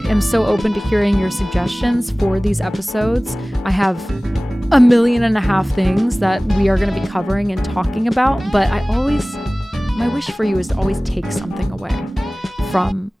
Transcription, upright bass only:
X:1
M:4/4
L:1/16
Q:"Swing 16ths" 1/4=111
K:Emix
V:1 name="Upright bass" clef=bass
=G,,,2 G,,, z3 B,,, z D,,2 z B,,, z =G,, z ^G,,, | A,,,2 A,,, z3 B,,, z B,,,2 z4 A,,, G,,, | A,,,2 A,,, z3 B,,, z C,,2 z B,,, z A,, z ^D,,, | E,,,3 G,,, z2 B,,, z D,, z E,, z2 B,,, z ^D,,, |
E,,,3 =G,,, z2 ^G,,, z E,,, z E,, z3 D,, ^D,,, | E,,,3 G,,, z2 B,,, z D,, z E,, z2 B,,, z ^D,,, |]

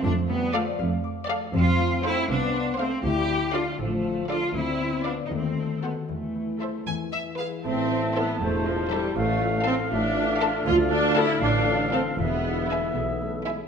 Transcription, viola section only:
X:1
M:6/8
L:1/8
Q:3/8=79
K:Ddor
V:1 name="Viola section"
z2 A z2 A | [K:Am] z2 A z2 A | z2 A z2 A | z2 B z2 A |
z2 A z2 ^G | C2 B, A, F, G, | A,2 C D3 | F D E D2 C |
B,3 z3 |]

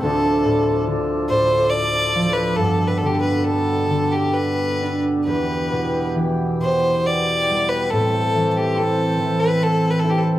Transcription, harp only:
X:1
M:3/4
L:1/8
Q:1/4=70
K:Am
V:1 name="Harp" clef=bass
D,, A,, D, A,,2 F, | G,, D, B, D,2 D | E,, B,, E, B,,2 G, | A,, E, C E,2 E |]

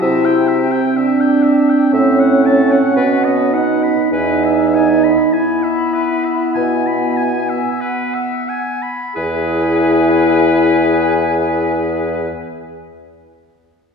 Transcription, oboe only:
X:1
M:4/4
L:1/16
Q:1/4=50
K:E
V:1 name="Oboe"
e =g e g e g e g e f a f B d f b | B e g b g e B e g b g e B e g b | B16 |]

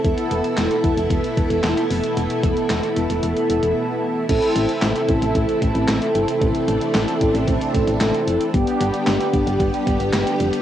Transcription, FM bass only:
X:1
M:4/4
L:1/16
Q:1/4=113
K:Am
V:1 name="FM bass" clef=bass
E,,, z E,,, z E,,, z E,,, E,,, E,,, z E,,, E,,, E,,, z F,,, z | E,,, z E,,, z E,,, z E,,, E,,, E,,, z E,,, E,,, z4 | A,,, z A,,, z A,,, z A,,, A,,, A,,, z A,,, A,,, A,,, z G,,, z | A,,, z A,,, z A,,, z A,,, A,,, A,,, z A,,, A,,, A,,, z F,,, z |
G,,, z G,,, z G,,, z G,,, G,,, G,,, z G,,, G,,, G,,, z F,,, z |]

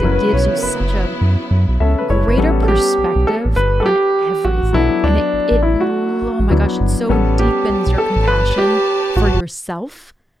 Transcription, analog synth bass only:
X:1
M:4/4
L:1/16
Q:"Swing 16ths" 1/4=102
K:Amix
V:1 name="Analog synth bass" clef=bass
F,,, z B,,, z F,,, F,,,2 z F,, z F,, B,,, C,, z F,,, G,,, | A,,,3 z B,,, B,,, z A,,, G,,,2 z4 A,,, A,,, | B,,, z D,, z A,,, A,,,2 z3 A,,, A,,, D,, z G,,, z | A,,,3 z B,,, B,,, z A,,, G,,,2 z4 A,,, G,,, |]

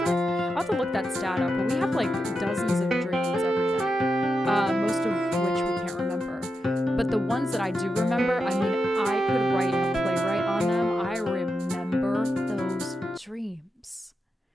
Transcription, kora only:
X:1
M:12/8
L:1/16
Q:3/8=91
K:Flyd
V:1 name="Kora"
[DF]2 a f e d c B A G F G A B c C D E F G A B c F- | F z A2 F4 c2 A4 D2 F,4 D2 F2- | F2 A2 F4 c2 A4 D2 F4 D2 F2- | F2 A2 F4 c2 A4 D2 F,4 D2 F2- |
F2 A2 F4 c2 A4 D2 F4 D2 F2 |]
V:2 name="Kora" clef=bass
F,4 z2 C4 z2 C,4 z2 E4 z2 | F,4 z2 C4 z2 C,4 z2 E4 z2 | F,4 z2 C4 z2 C,4 z2 E4 z2 | F,4 z2 C4 z2 C,4 z2 E4 z2 |
F,4 z2 C4 z2 C,4 z2 E4 z2 |]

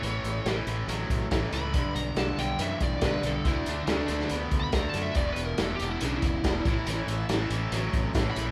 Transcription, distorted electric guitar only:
X:1
M:4/4
L:1/8
Q:1/4=140
K:Amix
V:1 name="Distorted electric guitar" clef=bass
[A,,E,]2 [A,,E,] [A,,E,] [A,,F,]2 [A,,E,] [A,,E,] | [G,,D,]2 [G,,D,] [G,,D,] [G,,E,]2 [G,,D,] [G,,D,] | [D,A,]2 [D,A,] [D,A,] [D,B,]2 [D,A,] [D,A,] | [E,,B,,]2 [E,,B,,] [E,,B,,] [E,,C,]2 [E,,B,,] [A,,E,] |
[A,,E,]2 [A,,E,] [A,,E,] [A,,F,]2 [A,,E,] [A,,E,] |]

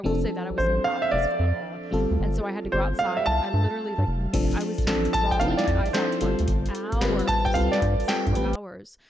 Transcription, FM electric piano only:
X:1
M:4/4
L:1/8
Q:"Swing 16ths" 1/4=112
K:Flyd
V:1 name="FM electric piano"
[F,CDA]6- [F,CDA] [G,CFA]- | [G,CFA]6- [G,CFA] z | [F,CDA]2 [F,CDA]2 [F,CD^DE]2 [F,C=DA] [G,CFA]- | [G,CFA]2 [G,CFB]2 [G,CFA]2 [G,CFA] [A,B,CGB] |]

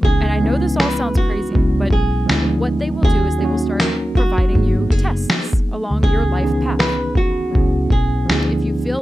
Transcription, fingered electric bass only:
X:1
M:4/4
L:1/16
Q:"Swing 16ths" 1/4=80
K:C#dor
V:1 name="Fingered electric bass" clef=bass
C,,8 C,,2 B,,,2 =D,,4 | D,,8 G,,,2 F,,,2 z3 =D,, | C,,8 C,,2 B,,,2 =D,,4 |]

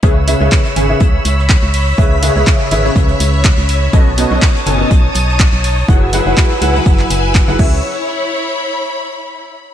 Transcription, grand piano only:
X:1
M:4/4
L:1/16
Q:"Swing 16ths" 1/4=123
K:C#m
V:1 name="Grand piano"
[C,CGBe] z [C,CGBe] [C,CGBe] z2 [C,CGBg] [C,CGBe] z8 | [C,CGBe]2 [C,CGBe] [C,CGBe]3 [C,CGBe] [C,CGBe]8- [C,CGBe] | [B,,CABd] z [B,,CABd] [B,,CABd] z2 [B,,CABg] [B,,CABd] z8 | [F,EGBf]2 [F,EGBf] [F,EGBf]3 [F,EGBf] [F,EGBf]6 [F,EGBf] [CGBe]2 |
z16 |]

